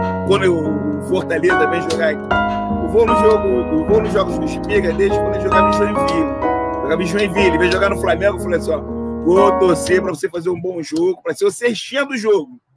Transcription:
Already playing: F#2 A#4 E5 A#5
0.26 C#3
0.65 G#3
1.09 C#4
1.50 F#4 F#5 C#6 F#6
1.93 G#3
2.31 G#1 F5 B5 F6
2.70 D#2
3.08 G#3 D#5 A#5 D#6
3.50 B3
3.88 A#1
4.30 C4 D#4
4.69 C#2
5.09 G#2 G#4 D#5 G#5
5.52 G#3 D#5 A#5 D#6
5.95 C#4 C#5 G#5 C#6
6.42 E4 B4 F#5 B5
6.89 G#3
7.36 D#2 A#4 E5 A#5
7.88 A#2
8.39 G#3
8.88 A#3
9.36 C#4 C#5 F#5 A#5 C#6
9.90 G#3

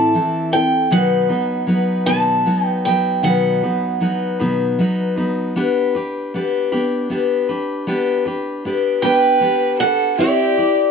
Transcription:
Already playing: A2 E3 C4 E4 A4 A5
0.14 E3 C4 E4 A4
0.52 C4 E4 A4 G5
0.90 B2 D#3 F#3 B3 D#4 B4 F#5
1.29 F#3 B3 D#4 B4
1.67 F#3 B3 D#4 B4
2.06 B2 D#3 F#3 B3 D#4 B4 A5
2.46 F#3 B3 D#4 B4
2.65 G5
2.85 F#3 B3 D#4 B4 G5
3.23 B2 D#3 F#3 B3 D#4 B4 F#5
3.63 F#3 B3 D#4 B4
4.00 F#3 B3 D#4 B4
4.40 B2 D#3 F#3 B3 D#4 B4
4.78 F#3 B3 D#4 B4
5.16 F#3 B3 D#4 B4
5.56 B3 D4 G4 B4
5.95 D4 G4 B4
6.34 B3 D4 G4 B4
6.72 B3 D4 G4 B4
7.10 B3 D4 G4 B4
7.49 D4 G4 B4
7.87 B3 D4 G4 B4
8.25 D4 G4 B4
8.65 B3 D4 G4 B4
9.02 B3 D4 G4 B4 G5
9.41 B3 D4 G4 B4
9.79 D4 G4 A4 B4 F#5
10.17 C4 E4 G4 D5
10.58 E4 G4 D5

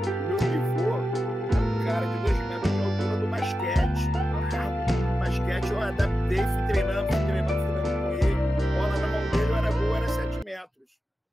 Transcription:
Already playing: G2 G3 B3 F4 F5 A5
0.01 B3 F4 A4, closed hi-hat
0.07 G4
0.39 B2 B3 F4 A4, snare, closed hi-hat
0.43 G3 B3 G4
0.75 B3 F4 A4, closed hi-hat
1.13 B3 F4 A4, closed hi-hat
1.49 A2 B3 F4 A4, kick, closed hi-hat
1.54 A#4
1.87 B3 F4 A4, closed hi-hat
1.92 F4
2.25 B3 F4 A#4 B4, kick, closed hi-hat
2.62 G2 B3 F4 G4 A4 D5, snare, closed hi-hat
2.66 G3 B3 F4
2.99 B3 F4 A4, closed hi-hat
3.37 B3 F4 A4, closed hi-hat
3.42 G5
3.60 A#5
3.73 D2 G3 B3 F4 A4 B4 G5, kick, closed hi-hat
3.79 G5
3.96 A#5
4.14 B3 F4 A4 G5, closed hi-hat
4.34 A#5
4.51 B3 F4 A4 F5, closed hi-hat
4.87 B1 G3 B3 F4 A4, snare, closed hi-hat
5.26 B3 F4 A4, closed hi-hat
5.62 B3 F4 G4, closed hi-hat
5.99 A1 B3 F4 A4, kick, closed hi-hat
6.36 B3 F4 A4 G5, closed hi-hat
6.74 B3 F4 B4 D5, kick, closed hi-hat
7.09 D2 G3 B3 F4 A4, snare, closed hi-hat
7.13 E5
7.48 B3 F4 A4 D5, closed hi-hat
7.83 B3 F4 A4, snare, closed hi-hat
8.21 C2 A#3 C4 D4 E4 A#4 C5 D5 A#5, kick, closed hi-hat
8.57 D4 E4 G4 A#4, closed hi-hat
8.95 D4 E4 A4, closed hi-hat
9.32 A#1 C4 D4 E4 A#4 C5 D5, snare, closed hi-hat
9.69 D4 E4 A#4 C5, closed hi-hat
10.07 D4 E4 C5, closed hi-hat

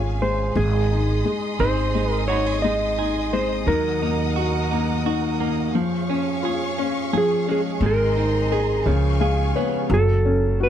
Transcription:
Already playing: G#1 G#3 C#4 F4 G#4 C#5 F5 G#5
0.22 G#3 C5
0.55 G#1 G#3 G#4 D#5 C6 D#6
0.92 D#4
1.25 G#3
1.59 G#1 C4 D#4 C5
1.95 G#3 D#4
2.13 A#4
2.28 D#4 F#4 C#5
2.47 G#4
2.62 G#3 D#4 D#5
2.99 D#4 G#4
3.33 G#3 C4 C5
3.66 D#2 D#3 F#3 A#4 F#5
4.02 A#3 D#4
4.36 F#4
4.71 A#3 D#4
5.06 D#3 F#4
5.40 A#3
5.73 F2 F3 G#4 C#5 F5 C#6
6.10 C#4
6.43 F4 G#4
6.78 C#4
7.13 F3 G#4
7.18 G#4
7.47 G#3 C#4
7.51 G#4
7.81 G#1 D#3 G#3 D#5 A#5 C6
7.86 A#4
8.17 C4 D#4
8.52 G#4
8.85 C#2 C#3 F3 F5 G#5 C#6
9.20 G#3 G#4 F5
9.56 B3 C#5
9.90 F#1 F#3
9.94 A4
10.25 C#4
10.60 F#4 B4

